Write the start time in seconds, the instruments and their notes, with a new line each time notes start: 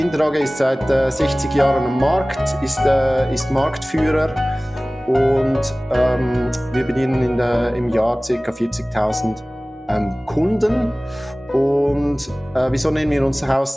Already playing: nylon-string guitar G#2 D#3 F#3 B3 D#4 G#4, upright piano G#3 D#4 F#4 B4 D#5, mandolin B3 D#4 F#5
0.02 fingered electric bass F#1, mandolin B4, upright piano F#5
0.41 nylon-string guitar F#3 B3 D#4 G#4, mandolin F#5, upright piano G#5
0.80 fingered electric bass B1, upright piano G#3 D#4 F#4 B4 A#5, nylon-string guitar B3 D#4 G#4, mandolin B4
0.84 nylon-string guitar F#3
1.19 fingered electric bass C#2, nylon-string guitar C#3 F#3 C#4 F#4 G#4, upright piano G#3 C#4 F#4 C#5, mandolin G#3
1.59 upright piano G#3 C#4 F#4 C#5 F5, mandolin F#4
2.00 fingered electric bass B1, nylon-string guitar F#3 C#4 F#4 G#4, mandolin C#5
2.37 fingered electric bass C#2, mandolin F#4, nylon-string guitar G#4, upright piano D#5
2.42 nylon-string guitar C#4 F#4
2.77 fingered electric bass G#1, nylon-string guitar C#3 F#3 C#4 F#4 G#4, upright piano F#5, mandolin F#5
3.18 fingered electric bass A#1, mandolin B4
3.40 mandolin C#5
3.57 nylon-string guitar F#3 C#4 F#4 G#4, mandolin F#5
3.96 fingered electric bass G#1, nylon-string guitar G#2 D#3 F#3 B3 D#4 G#4, upright piano B3 F#4 G#4 D#5, mandolin B3
4.36 fingered electric bass G#1, mandolin B3 F#5, upright piano F#5
4.75 upright piano A#3 F#4 G#4 D#5, mandolin D#4
4.81 upright piano B3
5.15 fingered electric bass A#1, nylon-string guitar F#3 B3 D#4, mandolin B4, upright piano F5
5.19 nylon-string guitar G#4
5.37 upright piano D#5
5.55 fingered electric bass G#1, nylon-string guitar F#3 B3 D#4 G#4, mandolin D#4, upright piano C#5
5.94 fingered electric bass B1, nylon-string guitar D#3 F#3 B3 D#4 A#4, mandolin A#3, upright piano B3 F#4 A#4 D#5
6.34 fingered electric bass A#1, mandolin A#4
6.74 nylon-string guitar F#3 B3 D#4 A#4, mandolin F#5
7.11 fingered electric bass A#1, upright piano B3 F#4 A#4 D#5, nylon-string guitar D#4 A#4, mandolin A#4
7.15 nylon-string guitar F#3 B3
7.52 fingered electric bass B1, nylon-string guitar B2 D#3 F#3 B3 D#4 B4, upright piano B4
7.92 nylon-string guitar F#3 B3 D#4 B4, upright piano C#5
8.31 nylon-string guitar F#3 B3 D#4 B4, upright piano D#5
8.71 fingered electric bass A#1
9.10 nylon-string guitar D#3 F#3 B3 D#4 B4, upright piano F#5
9.89 fingered electric bass B1, nylon-string guitar F#3 B3 D#4, upright piano F5
9.93 nylon-string guitar B4
10.30 fingered electric bass A#1, nylon-string guitar F#3 B3 D#4 B4
10.69 fingered electric bass B1, nylon-string guitar B2 D#3 F#3 B3 D#4 B4, upright piano D#5
11.48 nylon-string guitar F#3 B3 D#4 B4, upright piano B4
11.88 fingered electric bass B1
12.28 fingered electric bass F#1, nylon-string guitar D#3 F#3 B3 D#4 B4
12.67 fingered electric bass A#1
13.06 fingered electric bass B1, nylon-string guitar F#3 B3 D#4 B4
13.46 fingered electric bass B1, nylon-string guitar F#3 B3 D#4 B4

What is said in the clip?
Indrage ist seit äh, 60 Jahren am Markt, ist, äh, ist Marktführer und ähm, wir bedienen in der, im Jahr ca. 40.000 ähm, Kunden. Und äh, wieso nennen wir unser Haus